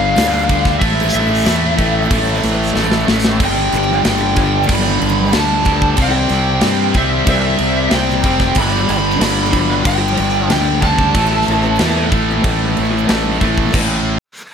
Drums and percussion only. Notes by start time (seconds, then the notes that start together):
0.18 snare, crash
0.49 kick, crash
0.65 kick, snare
0.82 kick, crash
1.14 crash
1.46 snare, crash
1.79 kick, crash
2.11 kick, crash
2.43 crash
2.76 snare
2.92 snare
3.08 snare
3.25 snare
3.40 kick, crash
3.72 crash
4.05 snare, crash
4.36 kick, crash
4.69 kick, crash
5.02 crash
5.33 snare, crash
5.65 kick, crash
5.82 kick
5.97 kick, crash
6.29 crash
6.61 snare, crash
6.94 kick, crash
7.27 kick, crash
7.58 crash
7.91 snare, crash
8.23 kick, crash
8.40 kick, snare
8.55 kick, crash
8.89 crash
9.21 snare, crash
9.53 kick, crash
9.85 kick, crash
10.17 crash
10.50 snare, crash
10.82 kick, crash
10.98 kick
11.15 kick, crash
11.48 crash
11.79 snare, crash
12.12 kick, crash
12.44 kick, crash
12.77 crash
13.09 snare, crash
13.41 kick, crash
13.58 kick
13.74 kick, crash